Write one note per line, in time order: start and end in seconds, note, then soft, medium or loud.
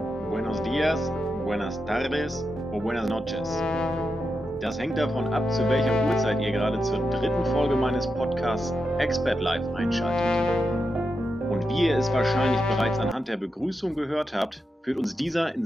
0.00 1.64 F1 medium
0.00 1.65 G3 medium
0.00 0.14 C4 medium
0.23 0.37 A4 medium
0.47 0.61 C4 medium
0.70 0.84 A4 medium
0.92 1.07 C4 medium
1.16 1.30 A4 medium
1.40 1.54 C4 medium
1.63 3.27 F1 medium
1.63 3.00 F3 medium
1.63 1.77 C4 medium
1.86 2.00 A4 medium
2.10 2.24 C4 medium
2.33 2.47 A4 medium
2.56 2.70 C4 medium
2.80 2.94 A4 medium
3.03 3.17 C4 medium
3.26 4.87 F1 medium
3.26 4.62 E3 loud
3.26 3.41 C4 medium
3.50 3.64 A4 medium
3.73 3.87 C4 medium
3.97 4.11 A4 medium
4.20 4.34 C4 medium
4.44 4.57 A4 medium
4.66 4.80 C4 medium
4.89 6.54 A1 medium
4.89 6.49 A3 loud
4.89 5.04 C4 medium
5.14 5.27 G4 medium
5.37 5.51 C4 medium
5.60 5.74 C5 medium
5.83 5.97 C4 medium
6.06 6.20 G4 medium
6.30 6.44 C4 medium
6.53 8.17 A#1 medium
6.53 8.12 G3 loud
6.53 6.67 C4 medium
6.76 6.90 G4 medium
6.99 7.13 C4 medium
7.23 7.36 C5 medium
7.46 7.60 C4 medium
7.70 7.83 G4 medium
7.93 8.06 C4 medium
8.15 9.79 F1 medium
8.15 9.47 F3 medium
8.15 8.29 C4 medium
8.38 8.52 A4 medium
8.62 8.76 C4 medium
8.85 8.99 C5 medium
9.08 9.22 C4 medium
9.32 9.46 A4 medium
9.55 9.69 C4 medium
9.78 11.42 G1 medium
9.78 11.14 F3 loud
9.78 9.92 A#3 medium
10.02 10.15 F4 medium
10.25 10.39 A#3 medium
10.48 10.62 A#4 medium
10.71 10.85 A#3 medium
10.95 11.09 F4 medium
11.18 11.31 A#3 medium
11.40 13.05 A1 medium
11.40 13.05 G3 loud
11.40 11.55 C4 medium
11.65 11.78 G4 medium
11.88 12.01 C4 medium
12.10 12.24 C5 medium
12.34 12.48 C4 medium
12.57 12.71 G4 medium
12.80 12.94 C4 medium
13.03 13.12 A#1 medium
13.03 13.12 F3 loud
13.03 13.12 C4 medium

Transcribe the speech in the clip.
buenos días, buenas tardes o buenas noches. Das hängt davon ab, zu welcher Uhrzeit ihr gerade zur dritten Folge meines Podcasts Expert Live einschaltet. Und wie ihr es wahrscheinlich bereits anhand der Begrüßung gehört habt, führt uns dieser in